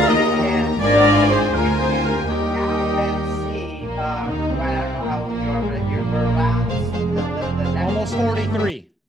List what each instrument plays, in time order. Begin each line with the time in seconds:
Already playing: violin section A#4 A#5, oboe F5
0.07 double bass section D#2, cello section D#2, french horn section D#4, violin section G4, flute section A#4, viola section D#5, oboe D#5
0.80 double bass section G#1, cello section G#2, french horn section D4, violin section F4 C5 G#5, flute section A#4, oboe D5, viola section D5
1.29 french horn section C4, flute section G#4, oboe C5, viola section C5
1.53 cello section D2, double bass section D2, french horn section A#3, flute section F4, violin section F4 A#4 G#5, viola section A#4, oboe A#4
1.78 french horn section C4, flute section G#4, viola section C5, oboe C5
2.04 french horn section A#3, flute section G4, viola section A#4, oboe A#4
2.29 cello section D#2, double bass section D#2, french horn section G3, flute section D#4, violin section D#4 A#4 G5, viola section G4, oboe G4
3.80 double bass section A#1, cello section A#2, violin section A#3, viola section A#3
4.29 double bass section D#2, cello section D#3, viola section D#4, violin section D#4
4.54 double bass section C2, cello section C3, viola section C4, violin section C4
5.02 double bass section A#1, cello section A#2, viola section A#3, violin section A#3
5.26 double bass section A#1, cello section A#2, viola section A#3, violin section A#3
5.62 cello section G#2, violin section G#3, viola section G#3
5.74 double bass section G1, cello section G2, viola section G3, violin section G3
5.98 double bass section A#1, cello section A#2, violin section A#3, viola section A#3
6.69 double bass section F1, cello section F2, viola section G#3, violin section G#4 C5 F5
6.93 violin section G#4 C5 F5
7.17 viola section D4, violin section G#4 C5 F5
7.40 double bass section F1, cello section F2, viola section C4, violin section G#4 C5 F5
7.64 violin section G#4 C5 F5
7.87 viola section A#3, violin section G#4 C5 F5
8.10 double bass section G1, cello section G2, viola section A#3, violin section G4 A#4 E5
8.35 violin section G4 A#4 E5
8.48 viola section A3
8.58 viola section G3, violin section G4 A#4 E5